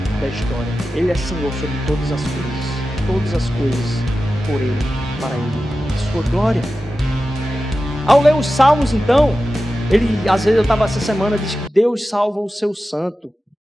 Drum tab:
CC |----------------|----------------|x---------------|----------------|
RD |x-x-x-x-x-x-x-x-|x-x-x-x-x-x-----|--x-x-x-x-x-x-x-|x-x-x-x-x-x-x-x-|
SD |----o-------o---|----o-------o---|----o-------o---|----o-------o---|
T1 |----------------|-------------o--|----------------|----------------|
T2 |----------------|--------------o-|----------------|----------------|
FT |----------------|---------------o|----------------|----------------|
BD |o-o---o---o-----|o-o---o---o-----|o-o---o---o-----|o-o---o---o-----|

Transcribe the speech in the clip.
da história. Ele é Senhor sobre todas as coisas. Todas as coisas por Ele, para Ele e sua glória. Ao ler os Salmos, então, ele, às vezes eu estava essa semana, diz que Deus salva o seu santo.